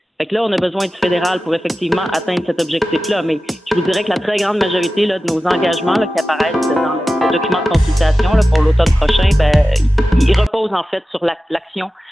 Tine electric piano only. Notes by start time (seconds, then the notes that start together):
5.51 C4 E4 F4 G4
5.87 C4 E4 F4 G4
6.54 C4 E4 F4 G4
6.76 C4 E4 F4 B4
7.07 C4 E4 F4 G4
7.21 C4 E4 F4 G4